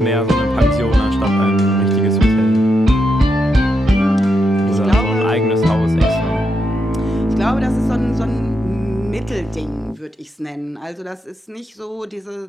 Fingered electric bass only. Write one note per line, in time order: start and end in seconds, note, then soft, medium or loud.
0.00 0.25 A2 medium
0.30 0.59 C2 medium
0.62 0.91 D2 medium
0.94 1.23 C2 medium
1.25 2.18 G2 medium
2.22 2.84 A2 medium
2.88 3.19 C2 medium
3.21 3.52 D2 medium
3.55 3.86 C2 medium
3.89 4.89 G2 medium
4.93 5.61 A2 medium
5.64 5.98 E2 medium
6.02 9.87 A1 medium